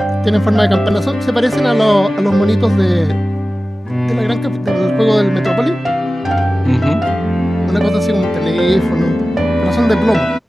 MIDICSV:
0, 0, Header, 1, 6, 480
1, 0, Start_track
1, 0, Key_signature, 0, "major"
1, 0, Tempo, 784314
1, 1406, Time_signature, 3, 2, 24, 8
1, 6364, End_track
2, 0, Start_track
2, 0, Title_t, "Felt piano"
2, 0, Program_c, 0, 0
2, 0, Note_on_c, 0, 67, 55
2, 0, Note_on_c, 0, 72, 53
2, 0, Note_on_c, 0, 74, 52
2, 0, Note_on_c, 0, 79, 80
2, 191, Note_off_c, 0, 67, 0
2, 338, Note_on_c, 0, 77, 72
2, 347, Note_off_c, 0, 79, 0
2, 444, Note_off_c, 0, 72, 0
2, 445, Note_off_c, 0, 77, 0
2, 450, Note_on_c, 0, 67, 55
2, 452, Note_on_c, 0, 76, 67
2, 453, Note_on_c, 0, 72, 55
2, 671, Note_off_c, 0, 74, 0
2, 925, Note_off_c, 0, 67, 0
2, 933, Note_on_c, 0, 74, 72
2, 935, Note_on_c, 0, 67, 57
2, 943, Note_off_c, 0, 76, 0
2, 1145, Note_off_c, 0, 72, 0
2, 1385, Note_off_c, 0, 74, 0
2, 1412, Note_off_c, 0, 67, 0
2, 1418, Note_on_c, 0, 72, 59
2, 1421, Note_on_c, 0, 67, 50
2, 2354, Note_off_c, 0, 72, 0
2, 2355, Note_off_c, 0, 67, 0
2, 2861, Note_on_c, 0, 74, 75
2, 3338, Note_on_c, 0, 76, 85
2, 3359, Note_off_c, 0, 74, 0
2, 3582, Note_on_c, 0, 77, 80
2, 3589, Note_off_c, 0, 76, 0
2, 3826, Note_on_c, 0, 79, 83
2, 3830, Note_off_c, 0, 77, 0
2, 3861, Note_on_c, 0, 77, 80
2, 3869, Note_off_c, 0, 79, 0
2, 3901, Note_on_c, 0, 79, 85
2, 3907, Note_off_c, 0, 77, 0
2, 4175, Note_on_c, 0, 76, 69
2, 4187, Note_off_c, 0, 79, 0
2, 4295, Note_on_c, 0, 77, 78
2, 4302, Note_off_c, 0, 76, 0
2, 4779, Note_on_c, 0, 74, 84
2, 4792, Note_off_c, 0, 77, 0
2, 5236, Note_off_c, 0, 74, 0
2, 5252, Note_on_c, 0, 72, 82
2, 5591, Note_off_c, 0, 72, 0
2, 5734, Note_on_c, 0, 74, 90
2, 6208, Note_on_c, 0, 76, 90
2, 6225, Note_off_c, 0, 74, 0
2, 6364, Note_off_c, 0, 76, 0
2, 6364, End_track
3, 0, Start_track
3, 0, Title_t, "Viola"
3, 0, Program_c, 1, 41
3, 0, Note_on_c, 1, 62, 101
3, 2591, Note_off_c, 1, 62, 0
3, 2858, Note_on_c, 1, 67, 78
3, 4313, Note_on_c, 1, 69, 95
3, 4322, Note_off_c, 1, 67, 0
3, 5736, Note_on_c, 1, 71, 107
3, 5745, Note_off_c, 1, 69, 0
3, 6364, Note_off_c, 1, 71, 0
3, 6364, End_track
4, 0, Start_track
4, 0, Title_t, "Harp"
4, 0, Program_c, 2, 46
4, 2853, Note_on_c, 2, 52, 63
4, 2975, Note_on_c, 2, 60, 49
4, 3100, Note_on_c, 2, 62, 50
4, 3219, Note_on_c, 2, 67, 58
4, 3346, Note_off_c, 2, 62, 0
4, 3349, Note_on_c, 2, 62, 54
4, 3462, Note_off_c, 2, 60, 0
4, 3464, Note_on_c, 2, 60, 45
4, 3577, Note_off_c, 2, 52, 0
4, 3585, Note_on_c, 2, 52, 69
4, 3703, Note_off_c, 2, 60, 0
4, 3706, Note_on_c, 2, 60, 51
4, 3823, Note_off_c, 2, 62, 0
4, 3825, Note_on_c, 2, 62, 53
4, 3946, Note_off_c, 2, 67, 0
4, 3948, Note_on_c, 2, 67, 53
4, 4062, Note_off_c, 2, 62, 0
4, 4064, Note_on_c, 2, 62, 51
4, 4183, Note_off_c, 2, 60, 0
4, 4185, Note_on_c, 2, 60, 48
4, 4302, Note_on_c, 2, 53, 68
4, 4333, Note_off_c, 2, 52, 0
4, 4426, Note_on_c, 2, 57, 51
4, 4543, Note_off_c, 2, 60, 0
4, 4545, Note_on_c, 2, 60, 52
4, 4666, Note_off_c, 2, 67, 0
4, 4668, Note_on_c, 2, 67, 55
4, 4786, Note_off_c, 2, 60, 0
4, 4788, Note_on_c, 2, 60, 54
4, 4902, Note_off_c, 2, 57, 0
4, 4905, Note_on_c, 2, 57, 51
4, 5018, Note_off_c, 2, 53, 0
4, 5025, Note_on_c, 2, 53, 70
4, 5143, Note_off_c, 2, 57, 0
4, 5145, Note_on_c, 2, 57, 54
4, 5267, Note_off_c, 2, 60, 0
4, 5270, Note_on_c, 2, 60, 53
4, 5384, Note_off_c, 2, 67, 0
4, 5386, Note_on_c, 2, 67, 61
4, 5507, Note_off_c, 2, 60, 0
4, 5509, Note_on_c, 2, 60, 53
4, 5623, Note_off_c, 2, 57, 0
4, 5626, Note_on_c, 2, 57, 52
4, 5741, Note_on_c, 2, 52, 73
4, 5769, Note_off_c, 2, 53, 0
4, 5777, Note_off_c, 2, 62, 0
4, 5859, Note_off_c, 2, 60, 0
4, 5862, Note_on_c, 2, 60, 59
4, 5977, Note_on_c, 2, 62, 56
4, 6092, Note_off_c, 2, 67, 0
4, 6095, Note_on_c, 2, 67, 60
4, 6214, Note_off_c, 2, 62, 0
4, 6217, Note_on_c, 2, 62, 52
4, 6331, Note_off_c, 2, 60, 0
4, 6334, Note_on_c, 2, 60, 51
4, 6364, Note_off_c, 2, 52, 0
4, 6364, Note_off_c, 2, 57, 0
4, 6364, Note_off_c, 2, 60, 0
4, 6364, Note_off_c, 2, 62, 0
4, 6364, Note_off_c, 2, 67, 0
4, 6364, End_track
5, 0, Start_track
5, 0, Title_t, "Nylon-string guitar"
5, 0, Program_c, 3, 24
5, 0, Note_on_c, 3, 43, 58
5, 0, Note_on_c, 3, 60, 49
5, 0, Note_on_c, 3, 62, 46
5, 0, Note_on_c, 3, 67, 54
5, 210, Note_off_c, 3, 60, 0
5, 213, Note_on_c, 3, 60, 49
5, 231, Note_off_c, 3, 62, 0
5, 393, Note_off_c, 3, 43, 0
5, 445, Note_on_c, 3, 50, 53
5, 449, Note_off_c, 3, 67, 0
5, 452, Note_on_c, 3, 67, 48
5, 688, Note_off_c, 3, 60, 0
5, 691, Note_on_c, 3, 60, 51
5, 878, Note_off_c, 3, 50, 0
5, 929, Note_on_c, 3, 50, 57
5, 1173, Note_on_c, 3, 62, 50
5, 1360, Note_off_c, 3, 50, 0
5, 1402, Note_on_c, 3, 43, 61
5, 1648, Note_off_c, 3, 60, 0
5, 1650, Note_on_c, 3, 60, 52
5, 1669, Note_off_c, 3, 62, 0
5, 1837, Note_off_c, 3, 43, 0
5, 1890, Note_on_c, 3, 50, 48
5, 1892, Note_off_c, 3, 67, 0
5, 1894, Note_on_c, 3, 67, 54
5, 2131, Note_off_c, 3, 60, 0
5, 2325, Note_off_c, 3, 50, 0
5, 2373, Note_on_c, 3, 50, 53
5, 2622, Note_on_c, 3, 62, 48
5, 2811, Note_off_c, 3, 50, 0
5, 2833, Note_off_c, 3, 62, 0
5, 2833, Note_off_c, 3, 67, 0
5, 2859, Note_on_c, 3, 48, 62
5, 2865, Note_on_c, 3, 62, 50
5, 3584, Note_off_c, 3, 48, 0
5, 3589, Note_on_c, 3, 52, 58
5, 3827, Note_off_c, 3, 52, 0
5, 3830, Note_on_c, 3, 50, 53
5, 4066, Note_off_c, 3, 50, 0
5, 4071, Note_on_c, 3, 52, 56
5, 4277, Note_off_c, 3, 62, 0
5, 4306, Note_off_c, 3, 52, 0
5, 4311, Note_on_c, 3, 41, 62
5, 4319, Note_on_c, 3, 53, 48
5, 4321, Note_on_c, 3, 55, 50
5, 4324, Note_on_c, 3, 60, 50
5, 4326, Note_on_c, 3, 67, 61
5, 5026, Note_off_c, 3, 53, 0
5, 5033, Note_on_c, 3, 53, 57
5, 5035, Note_off_c, 3, 67, 0
5, 5038, Note_on_c, 3, 67, 59
5, 5267, Note_off_c, 3, 60, 0
5, 5274, Note_on_c, 3, 60, 58
5, 5513, Note_off_c, 3, 55, 0
5, 5515, Note_on_c, 3, 55, 52
5, 5715, Note_off_c, 3, 41, 0
5, 5716, Note_off_c, 3, 53, 0
5, 5716, Note_off_c, 3, 60, 0
5, 5740, Note_on_c, 3, 40, 65
5, 5745, Note_on_c, 3, 62, 50
5, 6364, Note_off_c, 3, 40, 0
5, 6364, Note_off_c, 3, 55, 0
5, 6364, Note_off_c, 3, 62, 0
5, 6364, Note_off_c, 3, 67, 0
5, 6364, End_track
6, 0, Start_track
6, 0, Title_t, "Cello"
6, 0, Program_c, 4, 42
6, 0, Note_on_c, 4, 43, 78
6, 697, Note_off_c, 4, 43, 0
6, 925, Note_on_c, 4, 50, 89
6, 1292, Note_off_c, 4, 50, 0
6, 1407, Note_on_c, 4, 43, 81
6, 2144, Note_off_c, 4, 43, 0
6, 2373, Note_on_c, 4, 47, 88
6, 2744, Note_off_c, 4, 47, 0
6, 2857, Note_on_c, 4, 48, 79
6, 3595, Note_off_c, 4, 48, 0
6, 3821, Note_on_c, 4, 42, 76
6, 4188, Note_off_c, 4, 42, 0
6, 4310, Note_on_c, 4, 41, 81
6, 5040, Note_off_c, 4, 41, 0
6, 5267, Note_on_c, 4, 39, 79
6, 5629, Note_off_c, 4, 39, 0
6, 5740, Note_on_c, 4, 40, 90
6, 6364, Note_off_c, 4, 40, 0
6, 6364, End_track
0, 0, End_of_file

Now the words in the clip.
Tienen forma de campana, son- se parecen a, los- a los monitos de, de la gran capi- del juego del Metropolis Ujú. una cosa así como un teléfono, pero son de plomo,